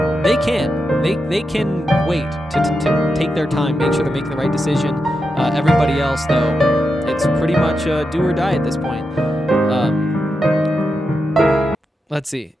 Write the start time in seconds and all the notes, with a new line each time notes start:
Already playing: D#2 D#3 A#3 C4 G4 A#4 C5 D#5
0.24 D5
0.58 D#3 A#3 C4
0.89 D#3 A#3 C4 C5
1.57 D#3 A#3 C4
1.88 D#2 D5 G5
2.54 D3 D#3 G3 F5
2.86 D#3 G3 A#3 G4 D#5
3.51 D3 D#3 G3
3.80 A#1 G4 A#4
4.43 D#3 G3 D4
4.74 D#3 G3 D4
5.05 A#5
5.22 G5
5.37 D#3 G3 D4 F5
5.67 D#2 A#4 F5
6.29 D#3 A#3 C4 D#5
6.60 D#3 A#3 C4 D5
7.07 C5
7.21 D#3 A#3 C4 D5
7.54 D#2 A#4 D#5
8.19 D#3 A#3 C4
8.52 D#3 A#3 C4
8.84 G5
9.17 D#3 A#3 C4 D#5
9.48 G#2 C4 D#4 G4 C5
9.83 D#3
10.14 G3
10.42 D#3 D#4 C5 D#5
10.78 G3
11.09 D#3
11.36 E4 G#4 A#4 E5
11.40 C#2
11.71 G#2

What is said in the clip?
they can. They they can wait to, to, to take their time, make sure they're making the right decision. Uh, everybody else, though, it's pretty much uh, do or die at this point. Um, let's see.